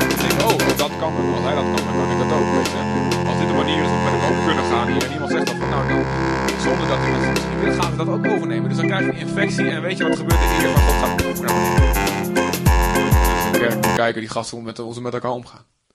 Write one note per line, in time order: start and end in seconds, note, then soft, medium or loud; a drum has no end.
0.00 0.14 C2 loud
0.00 0.85 C3 medium
0.00 0.85 E3 medium
0.00 0.85 G3 medium
0.00 0.14 C4 medium
0.00 0.85 E4 medium
0.00 0.14 E4 medium
0.00 0.15 G4 medium
0.00 snare medium
0.00 closed hi-hat medium
0.00 shaker medium
0.11 snare medium
0.17 0.44 C#2 medium
0.17 snare medium
0.17 shaker medium
0.30 snare medium
0.30 closed hi-hat medium
0.30 shaker medium
0.40 snare medium
0.47 snare loud
0.47 shaker medium
0.59 0.75 C2 medium
0.59 0.73 C4 medium
0.59 0.73 E4 medium
0.59 0.74 G4 medium
0.59 snare medium
0.59 closed hi-hat soft
0.59 shaker medium
0.70 snare loud
0.77 snare medium
0.77 shaker medium
0.89 3.21 F2 medium
0.89 5.56 C3 medium
0.89 5.56 F3 medium
0.89 5.56 G#3 medium
0.89 5.56 F4 medium
1.18 1.32 C4 medium
1.18 1.32 F4 medium
1.18 1.32 G#4 medium
1.77 1.84 F4 medium
1.77 1.85 G#4 medium
1.77 cross-stick medium
1.77 snare loud
1.93 2.04 C4 medium
1.93 2.04 F4 medium
1.93 2.05 G#4 medium
2.36 2.43 F4 medium
2.36 2.43 G#4 medium
2.52 2.63 C4 medium
2.52 2.63 F4 medium
2.52 2.64 G4 medium
2.65 cross-stick medium
2.65 snare loud
2.94 3.08 C4 medium
2.94 3.08 F4 medium
2.94 3.09 G#4 medium
3.12 snare medium
3.25 5.29 F2 medium
3.53 3.67 C4 medium
3.53 3.67 F4 medium
3.53 3.68 G#4 medium
4.12 4.19 F4 medium
4.12 4.20 G#4 medium
4.28 4.39 C4 medium
4.28 4.40 F4 medium
4.28 4.40 G#4 medium
4.71 4.78 F4 medium
4.71 4.79 G#4 medium
4.88 4.98 C4 medium
4.88 4.99 F4 medium
4.88 4.99 G#4 medium
5.01 5.29 F5 medium
5.01 cross-stick medium
5.01 snare loud
5.30 5.43 C4 medium
5.30 5.44 F4 medium
5.30 5.44 G#4 medium
5.30 5.58 G#5 medium
5.47 snare medium
5.60 7.91 C2 medium
5.60 10.27 C3 medium
5.60 10.27 E3 medium
5.60 10.27 G3 medium
5.60 10.27 E4 medium
5.89 6.02 C4 medium
5.89 6.03 E4 medium
5.89 6.03 G4 medium
6.48 6.55 E4 medium
6.48 6.55 G4 medium
6.48 cross-stick medium
6.48 snare loud
6.64 6.75 C4 medium
6.64 6.75 E4 medium
6.64 6.75 G4 medium
7.06 7.13 E4 medium
7.06 7.14 G4 medium
7.23 7.34 C4 medium
7.23 7.34 E4 medium
7.23 7.34 G4 medium
7.36 cross-stick medium
7.36 snare loud
7.65 7.79 C4 medium
7.65 7.79 E4 medium
7.65 7.80 G4 medium
7.83 snare medium
8.24 8.38 C4 medium
8.24 8.38 E4 medium
8.24 8.38 G4 medium
8.83 8.90 E4 medium
8.83 8.91 G4 medium
8.99 9.10 C4 medium
8.99 9.10 E4 medium
8.99 9.11 G4 medium
9.42 9.49 E4 medium
9.42 9.49 G4 medium
9.58 9.69 C4 medium
9.58 9.69 E4 medium
9.58 9.70 G4 medium
10.00 10.14 C4 medium
10.00 10.14 E4 medium
10.00 10.15 A#4 medium
10.31 10.73 F2 loud
10.31 13.97 C3 medium
10.31 13.97 F3 medium
10.31 13.97 G#3 medium
10.31 13.97 F4 medium
10.31 kick loud
10.31 closed hi-hat medium
10.31 shaker medium
10.47 shaker soft
10.59 10.73 C4 medium
10.59 10.73 F4 medium
10.59 10.73 G#4 medium
10.59 10.74 C5 loud
10.59 closed hi-hat medium
10.59 shaker medium
10.76 11.15 F2 loud
10.76 kick medium
10.76 shaker medium
10.89 closed hi-hat medium
10.89 shaker medium
11.06 shaker medium
11.18 11.32 C4 medium
11.18 11.32 F4 medium
11.18 11.32 G#4 medium
11.18 11.32 C5 loud
11.18 cross-stick medium
11.18 snare loud
11.18 closed hi-hat medium
11.18 shaker medium
11.36 shaker medium
11.48 11.90 F2 loud
11.48 closed hi-hat medium
11.48 shaker medium
11.65 shaker medium
11.77 11.90 C4 medium
11.77 11.91 F4 medium
11.77 11.91 G#4 medium
11.77 11.91 C5 loud
11.77 kick medium
11.77 closed hi-hat medium
11.94 12.21 G2 loud
11.94 shaker medium
12.07 cross-stick medium
12.07 snare loud
12.07 closed hi-hat medium
12.07 shaker medium
12.24 shaker medium
12.36 12.52 F2 loud
12.36 12.49 C4 medium
12.36 12.50 F4 medium
12.36 12.50 G#4 medium
12.36 12.50 C5 loud
12.36 closed hi-hat soft
12.53 snare medium
12.53 shaker medium
12.66 13.08 F2 loud
12.66 kick loud
12.66 closed hi-hat medium
12.66 shaker medium
12.83 shaker soft
12.95 13.08 C4 medium
12.95 13.08 F4 medium
12.95 13.09 G#4 medium
12.95 13.09 C5 medium
12.95 closed hi-hat medium
12.95 shaker soft
13.12 13.50 F2 loud
13.12 kick medium
13.12 shaker medium
13.25 closed hi-hat medium
13.25 shaker medium
13.41 shaker medium
13.53 13.67 C4 medium
13.53 13.67 F4 medium
13.53 13.67 G#4 medium
13.53 13.68 C5 loud
13.53 closed hi-hat medium
13.53 high timbale medium
13.53 shaker medium
13.71 high timbale medium
13.71 shaker medium
13.83 13.97 F2 loud
13.83 closed hi-hat medium
13.83 shaker medium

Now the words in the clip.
Want die denken, oh, als dat kan, dan, als hij dat kan, dan kan ik het ook, weet je. Als dit een manier is hoe we met elkaar om kunnen gaan hier. En iemand zegt dan van, nou dan, zonder dat die mensen het misschien willen, gaan ze dat ook overnemen. Dus dan krijg je een infectie. En weet je wat gebeurt? De eer van God gaat poef, naar beneden. Nou, dus een kerk moet kijken, die gasten hoe, met, ze met elkaar omgaan.